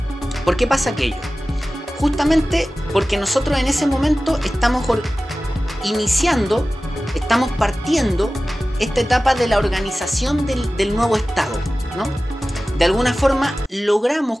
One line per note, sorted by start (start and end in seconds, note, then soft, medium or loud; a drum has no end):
0.00 0.19 D4 medium
0.00 0.19 F#4 medium
0.00 0.19 G#4 medium
0.00 0.19 C#5 medium
0.10 0.20 C#4 loud
0.10 cabasa soft
0.21 0.43 E1 medium
0.21 0.34 C#4 loud
0.21 0.70 D4 medium
0.21 0.70 F#4 medium
0.21 0.70 G#4 medium
0.21 0.70 D5 medium
0.21 djembe slap medium
0.21 djembe tone medium
0.21 low conga medium
0.21 cabasa medium
0.35 clap medium
0.35 cabasa soft
0.47 0.68 E1 loud
0.47 0.59 F#4 loud
0.47 kick loud
0.47 cabasa medium
0.61 cabasa soft
0.72 0.83 D1 medium
0.72 1.08 D4 medium
0.72 1.08 F#4 medium
0.72 1.08 G#4 medium
0.72 1.08 C#5 medium
0.72 high conga medium
0.72 cabasa soft
0.85 0.97 G#4 medium
0.85 djembe tone medium
0.85 low conga medium
0.85 cabasa medium
0.98 kick loud
0.98 clap medium
0.98 djembe bass medium
0.98 cabasa soft
1.11 1.46 D4 medium
1.11 1.46 F#4 medium
1.11 1.46 G#4 medium
1.11 1.46 C#5 loud
1.11 1.23 F#5 loud
1.11 djembe slap medium
1.11 djembe tone medium
1.11 cabasa medium
1.23 kick medium
1.23 clap medium
1.23 high conga medium
1.23 cabasa medium
1.37 1.57 E1 medium
1.37 cabasa soft
1.49 1.61 C#4 loud
1.49 1.85 D4 medium
1.49 1.85 F#4 medium
1.49 1.85 G#4 medium
1.49 1.85 C#5 loud
1.49 kick loud
1.49 high conga medium
1.49 cabasa soft
1.62 1.72 D1 loud
1.62 clap medium
1.62 cabasa medium
1.74 1.87 C#4 medium
1.74 cabasa medium
1.88 2.22 D4 medium
1.88 2.22 F#4 medium
1.88 2.22 G#4 medium
1.88 1.98 C#5 medium
1.88 2.22 C#5 medium
1.88 djembe slap loud
1.88 cabasa medium
2.00 kick loud
2.00 high conga medium
2.00 cabasa medium
2.13 2.24 F#4 loud
2.13 high tom soft
2.13 djembe slap loud
2.13 djembe tone medium
2.13 cabasa soft
2.25 2.46 D1 medium
2.25 2.73 E4 medium
2.25 2.38 G#4 medium
2.25 2.73 G#4 medium
2.25 2.73 A4 medium
2.25 2.73 C#5 medium
2.25 mid tom medium
2.25 high conga medium
2.25 low conga medium
2.25 cabasa medium
2.39 mid tom medium
2.39 djembe slap medium
2.39 djembe tone medium
2.39 cabasa soft
2.50 2.71 F#1 loud
2.50 2.63 F#4 loud
2.50 kick loud
2.50 cabasa medium
2.65 cabasa medium
2.76 2.87 E1 medium
2.76 3.12 E4 medium
2.76 3.12 G#4 medium
2.76 3.12 A4 medium
2.76 3.12 B4 medium
2.76 high conga medium
2.76 cabasa medium
2.89 3.00 A4 medium
2.89 mid tom medium
2.89 djembe tone medium
2.89 low conga loud
2.89 cabasa medium
3.01 kick loud
3.01 clap medium
3.01 djembe bass medium
3.01 cabasa soft
3.15 3.49 E4 medium
3.15 3.49 G#4 medium
3.15 3.49 A4 medium
3.15 3.49 B4 loud
3.15 3.26 F#5 loud
3.15 djembe slap medium
3.15 djembe tone medium
3.15 cabasa medium
3.27 clap medium
3.27 mid tom medium
3.27 cabasa medium
3.40 3.67 F#1 medium
3.40 cabasa medium
3.52 3.65 C#4 loud
3.52 3.88 E4 medium
3.52 3.88 G#4 medium
3.52 3.88 A4 medium
3.52 3.88 B4 loud
3.52 kick loud
3.52 high conga medium
3.52 cabasa medium
3.66 3.75 C#2 medium
3.66 cabasa medium
3.78 3.90 F#5 medium
3.78 high conga medium
3.78 djembe tone medium
3.78 cabasa medium
3.91 4.01 C#2 loud
3.91 4.26 E4 medium
3.91 4.26 G#4 medium
3.91 4.26 A4 medium
3.91 4.26 B4 medium
3.91 4.03 C#5 medium
3.91 cabasa medium
4.03 kick loud
4.03 low conga loud
4.03 cabasa medium
4.17 4.28 C#4 loud
4.17 cabasa soft
4.28 4.49 F#1 medium
4.28 4.41 C#4 loud
4.28 4.76 E4 medium
4.28 4.76 G#4 medium
4.28 4.76 A4 medium
4.28 4.76 C#5 medium
4.28 djembe slap medium
4.28 djembe tone medium
4.28 low conga medium
4.28 cabasa medium
4.42 clap medium
4.42 cabasa medium
4.54 4.75 F#1 loud
4.54 4.66 F#4 loud
4.54 kick loud
4.54 cabasa medium
4.68 cabasa medium
4.79 4.90 E1 medium
4.79 5.15 E4 medium
4.79 5.15 G#4 medium
4.79 5.15 A4 medium
4.79 5.15 B4 loud
4.79 high conga medium
4.79 cabasa medium
4.93 5.04 A4 medium
4.93 mid tom medium
4.93 djembe tone medium
4.93 low conga medium
4.93 cabasa medium
5.05 kick loud
5.05 clap medium
5.05 djembe bass medium
5.05 cabasa medium
5.17 5.53 E4 medium
5.17 5.53 G#4 medium
5.17 5.53 A4 medium
5.17 5.53 B4 loud
5.17 5.30 F#5 loud
5.17 djembe slap medium
5.17 djembe tone loud
5.17 cabasa medium
5.30 clap medium
5.30 mid tom medium
5.30 high conga medium
5.30 cabasa medium
5.44 5.64 F#1 medium
5.44 cabasa medium
5.56 5.68 C#4 loud
5.56 5.91 E4 loud
5.56 5.91 G#4 medium
5.56 5.91 A4 medium
5.56 5.91 B4 loud
5.56 kick loud
5.56 high conga loud
5.56 cabasa medium
5.69 5.79 E1 loud
5.69 clap medium
5.69 cabasa medium
5.81 5.93 F#5 medium
5.81 cabasa medium
5.94 6.29 E4 medium
5.94 6.29 G#4 medium
5.94 6.29 A4 medium
5.94 6.29 B4 medium
5.94 6.06 C#5 medium
5.94 djembe slap loud
5.94 cabasa medium
6.07 6.27 F#1 medium
6.07 kick loud
6.07 high conga medium
6.07 cabasa loud
6.20 6.31 C#4 loud
6.20 djembe slap loud
6.20 djembe tone medium
6.20 cabasa medium
6.32 6.43 C#2 medium
6.32 6.44 C#4 loud
6.32 6.80 D4 medium
6.32 6.80 F#4 medium
6.32 6.80 G#4 medium
6.32 6.80 D5 medium
6.32 high conga loud
6.32 low conga medium
6.32 cabasa medium
6.46 djembe slap medium
6.46 djembe tone medium
6.46 cabasa medium
6.57 6.78 E1 loud
6.57 6.69 F#4 loud
6.57 kick loud
6.57 cabasa loud
6.71 cabasa medium
6.83 6.94 D1 medium
6.83 7.18 D4 medium
6.83 7.18 F#4 medium
6.83 7.18 G#4 medium
6.83 7.18 C#5 loud
6.83 high conga medium
6.83 cabasa medium
6.96 7.07 G#4 medium
6.96 mid tom medium
6.96 djembe tone medium
6.96 low conga medium
6.96 cabasa medium
7.08 kick loud
7.08 clap medium
7.08 djembe bass medium
7.08 cabasa medium
7.21 7.56 D4 medium
7.21 7.56 F#4 medium
7.21 7.56 G#4 medium
7.21 7.56 C#5 loud
7.21 7.33 F#5 loud
7.21 djembe slap medium
7.21 djembe tone loud
7.21 cabasa medium
7.33 clap medium
7.33 mid tom medium
7.33 cabasa medium
7.47 7.74 E1 medium
7.47 cabasa medium
7.59 7.71 C#4 loud
7.59 7.95 D4 medium
7.59 7.95 F#4 medium
7.59 7.95 G#4 medium
7.59 7.95 C#5 loud
7.59 kick loud
7.59 high conga loud
7.59 cabasa medium
7.72 7.82 B1 medium
7.72 cabasa medium
7.84 7.97 F#5 medium
7.84 high conga medium
7.84 djembe tone medium
7.84 cabasa medium
7.98 8.07 B1 loud
7.98 8.32 D4 medium
7.98 8.32 F#4 medium
7.98 8.32 G#4 medium
7.98 8.09 C#5 medium
7.98 8.32 C#5 medium
7.98 cabasa medium
8.10 kick loud
8.10 low conga medium
8.10 cabasa medium
8.23 8.34 C#4 loud
8.23 cabasa medium
8.35 8.56 E1 medium
8.35 8.47 C#4 loud
8.35 8.83 D4 medium
8.35 8.83 F#4 medium
8.35 8.83 G#4 medium
8.35 8.83 D5 medium
8.35 djembe slap medium
8.35 djembe tone medium
8.35 low conga medium
8.35 cabasa loud
8.49 clap medium
8.49 cabasa medium
8.60 8.82 E1 loud
8.60 8.73 F#4 loud
8.60 kick loud
8.60 cabasa medium
8.75 cabasa medium
8.86 8.97 D1 medium
8.86 9.22 D4 medium
8.86 9.22 F#4 medium
8.86 9.22 G#4 medium
8.86 9.22 C#5 medium
8.86 high conga medium
8.86 cabasa medium
8.99 9.10 G#4 medium
8.99 mid tom loud
8.99 djembe tone medium
8.99 low conga medium
8.99 cabasa medium
9.11 kick loud
9.11 clap medium
9.11 djembe bass medium
9.11 cabasa medium
9.25 9.59 D4 medium
9.25 9.59 F#4 medium
9.25 9.59 G#4 medium
9.25 9.59 C#5 loud
9.25 9.36 F#5 loud
9.25 djembe slap medium
9.25 djembe tone medium
9.25 cabasa medium
9.37 clap medium
9.37 mid tom loud
9.37 high conga medium
9.37 cabasa medium
9.50 9.71 E1 medium
9.50 cabasa medium
9.62 9.74 C#4 loud
9.62 9.98 D4 medium
9.62 9.98 F#4 medium
9.62 9.98 G#4 medium
9.62 9.98 C#5 loud
9.62 kick loud
9.62 high conga loud
9.62 cabasa medium
9.76 9.86 D1 loud
9.76 clap medium
9.76 cabasa medium
9.88 10.00 F#5 medium
9.88 cabasa medium
10.01 10.09 D4 medium
10.01 10.09 F#4 medium
10.01 10.09 G#4 medium
10.01 10.13 C#5 medium
10.01 10.09 C#5 loud
10.01 djembe slap loud
10.01 cabasa medium
10.12 kick loud
10.12 high conga medium
10.12 cabasa medium
10.26 10.40 E2 medium
10.26 10.37 C#4 loud
10.26 djembe slap loud
10.26 djembe tone medium
10.26 cabasa medium
10.38 10.50 B1 loud
10.38 10.51 C#4 loud
10.38 10.87 E4 medium
10.38 10.87 G#4 medium
10.38 10.87 A4 medium
10.38 10.87 C#5 loud
10.38 high conga loud
10.38 low conga medium
10.38 cabasa loud
10.52 10.62 B1 loud
10.52 djembe slap medium
10.52 djembe tone medium
10.52 cabasa medium
10.64 10.85 F#1 loud
10.64 10.76 F#4 loud
10.64 kick loud
10.64 closed hi-hat medium
10.64 cabasa medium
10.78 cabasa medium
10.90 11.01 E1 medium
10.90 11.25 E4 medium
10.90 11.25 G#4 medium
10.90 11.25 A4 medium
10.90 11.25 B4 loud
10.90 high conga medium
10.90 cabasa medium
11.03 11.14 A4 medium
11.03 closed hi-hat soft
11.03 mid tom loud
11.03 djembe tone medium
11.03 low conga medium
11.03 cabasa medium
11.15 kick loud
11.15 clap medium
11.15 closed hi-hat medium
11.15 djembe bass medium
11.15 cabasa medium
11.28 11.63 E4 medium
11.28 11.63 G#4 medium
11.28 11.63 A4 medium
11.28 11.63 B4 loud
11.28 11.40 F#5 loud
11.28 djembe slap medium
11.28 djembe tone loud
11.28 cabasa medium
11.40 clap medium
11.40 closed hi-hat soft
11.40 mid tom medium
11.40 cabasa medium
11.54 11.81 F#1 medium
11.54 closed hi-hat soft
11.54 cabasa medium
11.66 11.78 C#4 loud
11.66 12.02 E4 medium
11.66 12.02 G#4 medium
11.66 12.02 A4 medium
11.66 12.02 B4 loud
11.66 kick loud
11.66 closed hi-hat medium
11.66 high conga loud
11.66 cabasa medium
11.79 11.89 C#2 medium
11.79 cabasa medium
11.91 12.03 F#5 medium
11.91 djembe tone medium
11.91 high conga medium
11.91 cabasa medium
12.05 12.14 C#2 loud
12.05 12.39 E4 medium
12.05 12.39 G#4 medium
12.05 12.39 A4 medium
12.05 12.39 B4 medium
12.05 12.16 C#5 medium
12.05 closed hi-hat soft
12.05 cabasa medium
12.17 kick loud
12.17 low conga medium
12.17 cabasa medium
12.30 12.41 C#4 loud
12.30 cabasa medium
12.42 12.63 F#1 medium
12.42 12.54 C#4 loud
12.42 12.90 E4 medium
12.42 12.90 G#4 medium
12.42 12.90 A4 medium
12.42 12.90 C#5 medium
12.42 closed hi-hat soft
12.42 djembe slap medium
12.42 djembe tone medium
12.42 low conga medium
12.42 cabasa medium
12.49 closed hi-hat medium
12.56 clap medium
12.56 closed hi-hat soft
12.56 cabasa medium
12.67 12.89 F#1 loud
12.67 12.80 F#4 loud
12.67 kick loud
12.67 closed hi-hat medium
12.67 cabasa medium
12.82 cabasa medium
12.92 13.04 E1 medium
12.92 13.29 E4 medium
12.92 13.29 G#4 medium
12.92 13.29 A4 medium
12.92 13.29 B4 loud
12.92 high conga medium
12.92 cabasa medium
13.06 13.17 A4 medium
13.06 closed hi-hat soft
13.06 mid tom loud
13.06 djembe tone medium
13.06 low conga medium
13.06 cabasa medium
13.18 kick loud
13.18 clap medium
13.18 closed hi-hat medium
13.18 djembe bass medium
13.18 cabasa soft
13.32 13.66 E4 medium
13.32 13.66 G#4 medium
13.32 13.66 A4 medium
13.32 13.66 B4 loud
13.32 13.43 F#5 loud
13.32 djembe slap medium
13.32 djembe tone medium
13.32 cabasa soft
13.44 clap medium
13.44 closed hi-hat soft
13.44 mid tom loud
13.44 high conga medium
13.44 cabasa medium
13.57 13.66 F#1 medium
13.57 closed hi-hat soft
13.57 cabasa soft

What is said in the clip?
¿Por qué pasa aquello? Justamente porque nosotros en ese momento estamos iniciando, estamos partiendo esta etapa de la organización del, del nuevo Estado, ¿no? De alguna forma logramos